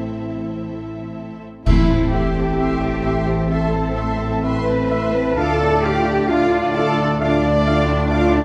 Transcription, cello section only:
0, 0, Header, 1, 2, 480
1, 0, Start_track
1, 0, Key_signature, 0, "minor"
1, 0, Tempo, 995025
1, 805, Tempo, 940439
1, 806, Time_signature, 4, 2, 24, 8
1, 1285, Tempo, 921659
1, 3685, Tempo, 896861
1, 4343, End_track
2, 0, Start_track
2, 0, Title_t, "Cello section"
2, 0, Program_c, 0, 48
2, 0, Note_on_c, 0, 45, 59
2, 701, Note_off_c, 0, 45, 0
2, 805, Note_on_c, 0, 64, 101
2, 1031, Note_off_c, 0, 64, 0
2, 1050, Note_on_c, 0, 67, 99
2, 1757, Note_on_c, 0, 69, 84
2, 1760, Note_off_c, 0, 67, 0
2, 2240, Note_off_c, 0, 69, 0
2, 2242, Note_on_c, 0, 71, 105
2, 2717, Note_off_c, 0, 71, 0
2, 2722, Note_on_c, 0, 69, 125
2, 2963, Note_off_c, 0, 69, 0
2, 2969, Note_on_c, 0, 67, 124
2, 3208, Note_off_c, 0, 67, 0
2, 3208, Note_on_c, 0, 65, 118
2, 3446, Note_on_c, 0, 69, 117
2, 3449, Note_off_c, 0, 65, 0
2, 3681, Note_on_c, 0, 62, 115
2, 3686, Note_off_c, 0, 69, 0
2, 4343, Note_off_c, 0, 62, 0
2, 4343, End_track
0, 0, End_of_file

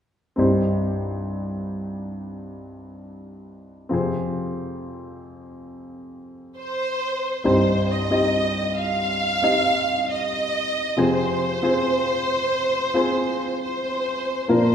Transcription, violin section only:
0, 0, Header, 1, 2, 480
1, 0, Start_track
1, 0, Key_signature, -3, "minor"
1, 0, Tempo, 882353
1, 212, Time_signature, 4, 2, 24, 8
1, 8022, End_track
2, 0, Start_track
2, 0, Title_t, "Violin section"
2, 0, Program_c, 0, 48
2, 3576, Note_on_c, 0, 72, 81
2, 4032, Note_off_c, 0, 72, 0
2, 4058, Note_on_c, 0, 72, 74
2, 4278, Note_off_c, 0, 72, 0
2, 4293, Note_on_c, 0, 75, 67
2, 4772, Note_off_c, 0, 75, 0
2, 4778, Note_on_c, 0, 77, 88
2, 5473, Note_off_c, 0, 77, 0
2, 5504, Note_on_c, 0, 75, 78
2, 5977, Note_on_c, 0, 72, 86
2, 5978, Note_off_c, 0, 75, 0
2, 7410, Note_off_c, 0, 72, 0
2, 7417, Note_on_c, 0, 72, 69
2, 7872, Note_off_c, 0, 72, 0
2, 7897, Note_on_c, 0, 72, 82
2, 8022, Note_off_c, 0, 72, 0
2, 8022, End_track
0, 0, End_of_file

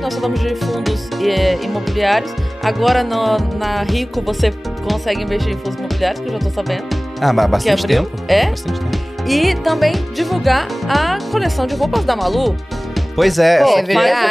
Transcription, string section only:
0, 0, Header, 1, 2, 480
1, 0, Start_track
1, 0, Tempo, 504202
1, 1303, Time_signature, 4, 2, 24, 8
1, 12695, End_track
2, 0, Start_track
2, 0, Title_t, "String section"
2, 0, Program_c, 0, 48
2, 0, Note_on_c, 0, 58, 80
2, 0, Note_on_c, 0, 61, 74
2, 0, Note_on_c, 0, 65, 90
2, 1265, Note_off_c, 0, 58, 0
2, 1265, Note_off_c, 0, 61, 0
2, 1265, Note_off_c, 0, 65, 0
2, 1304, Note_on_c, 0, 58, 72
2, 1304, Note_on_c, 0, 65, 65
2, 1304, Note_on_c, 0, 68, 66
2, 1304, Note_on_c, 0, 72, 65
2, 1304, Note_on_c, 0, 73, 81
2, 3204, Note_off_c, 0, 65, 0
2, 3204, Note_off_c, 0, 68, 0
2, 3204, Note_off_c, 0, 72, 0
2, 3204, Note_off_c, 0, 73, 0
2, 3223, Note_on_c, 0, 63, 66
2, 3223, Note_on_c, 0, 67, 79
2, 5105, Note_off_c, 0, 58, 0
2, 5124, Note_off_c, 0, 63, 0
2, 5144, Note_on_c, 0, 60, 74
2, 5144, Note_on_c, 0, 63, 67
2, 7025, Note_off_c, 0, 67, 0
2, 7045, Note_off_c, 0, 63, 0
2, 7064, Note_on_c, 0, 65, 66
2, 7064, Note_on_c, 0, 68, 81
2, 8945, Note_off_c, 0, 60, 0
2, 8984, Note_on_c, 0, 58, 71
2, 8984, Note_on_c, 0, 72, 66
2, 8984, Note_on_c, 0, 73, 79
2, 10865, Note_off_c, 0, 65, 0
2, 10865, Note_off_c, 0, 68, 0
2, 10884, Note_off_c, 0, 73, 0
2, 10885, Note_off_c, 0, 72, 0
2, 10904, Note_on_c, 0, 63, 67
2, 10904, Note_on_c, 0, 67, 82
2, 12695, Note_off_c, 0, 58, 0
2, 12695, Note_off_c, 0, 63, 0
2, 12695, Note_off_c, 0, 67, 0
2, 12695, End_track
0, 0, End_of_file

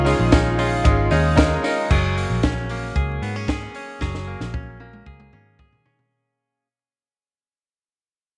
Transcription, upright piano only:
0, 0, Header, 1, 2, 480
1, 0, Start_track
1, 0, Tempo, 526316
1, 1736, Time_signature, 4, 2, 24, 8
1, 7635, End_track
2, 0, Start_track
2, 0, Title_t, "Upright piano"
2, 0, Program_c, 0, 0
2, 0, Control_c, 0, 64, 127
2, 0, Note_on_c, 0, 61, 88
2, 0, Note_on_c, 0, 63, 93
2, 0, Note_on_c, 0, 65, 86
2, 0, Note_on_c, 0, 68, 107
2, 43, Note_off_c, 0, 61, 0
2, 43, Note_on_c, 0, 61, 99
2, 48, Note_off_c, 0, 63, 0
2, 48, Note_on_c, 0, 63, 85
2, 55, Note_off_c, 0, 65, 0
2, 55, Note_on_c, 0, 65, 86
2, 57, Note_off_c, 0, 68, 0
2, 57, Note_on_c, 0, 68, 113
2, 242, Note_off_c, 0, 61, 0
2, 245, Note_off_c, 0, 63, 0
2, 248, Note_off_c, 0, 65, 0
2, 249, Note_off_c, 0, 68, 0
2, 286, Note_on_c, 0, 61, 103
2, 291, Note_on_c, 0, 63, 89
2, 295, Note_on_c, 0, 65, 90
2, 301, Note_on_c, 0, 68, 100
2, 483, Note_off_c, 0, 61, 0
2, 486, Note_off_c, 0, 63, 0
2, 488, Note_off_c, 0, 65, 0
2, 491, Note_off_c, 0, 68, 0
2, 526, Note_on_c, 0, 61, 75
2, 528, Note_on_c, 0, 63, 78
2, 534, Note_on_c, 0, 65, 71
2, 541, Note_on_c, 0, 68, 93
2, 723, Note_off_c, 0, 61, 0
2, 724, Note_off_c, 0, 63, 0
2, 728, Note_off_c, 0, 65, 0
2, 731, Note_off_c, 0, 68, 0
2, 762, Note_on_c, 0, 61, 85
2, 769, Note_on_c, 0, 63, 79
2, 773, Note_on_c, 0, 65, 78
2, 777, Note_on_c, 0, 68, 89
2, 961, Note_off_c, 0, 61, 0
2, 965, Note_off_c, 0, 63, 0
2, 967, Note_off_c, 0, 65, 0
2, 969, Note_off_c, 0, 68, 0
2, 1010, Note_on_c, 0, 61, 94
2, 1012, Note_on_c, 0, 75, 66
2, 1014, Note_on_c, 0, 63, 70
2, 1018, Note_on_c, 0, 65, 70
2, 1024, Note_on_c, 0, 68, 85
2, 1205, Note_off_c, 0, 61, 0
2, 1207, Note_off_c, 0, 63, 0
2, 1209, Note_off_c, 0, 65, 0
2, 1212, Note_off_c, 0, 68, 0
2, 1236, Note_on_c, 0, 61, 112
2, 1237, Note_off_c, 0, 75, 0
2, 1243, Note_on_c, 0, 63, 107
2, 1247, Note_on_c, 0, 82, 82
2, 1249, Note_on_c, 0, 65, 100
2, 1251, Note_on_c, 0, 70, 127
2, 1438, Note_off_c, 0, 61, 0
2, 1441, Note_off_c, 0, 63, 0
2, 1444, Note_off_c, 0, 65, 0
2, 1445, Note_off_c, 0, 70, 0
2, 1485, Note_on_c, 0, 61, 87
2, 1490, Note_on_c, 0, 63, 77
2, 1493, Note_on_c, 0, 65, 78
2, 1502, Note_on_c, 0, 70, 94
2, 1682, Note_off_c, 0, 61, 0
2, 1684, Note_off_c, 0, 63, 0
2, 1686, Note_off_c, 0, 65, 0
2, 1691, Note_off_c, 0, 70, 0
2, 1697, Note_off_c, 0, 82, 0
2, 1747, Control_c, 0, 64, 0
2, 7635, End_track
0, 0, End_of_file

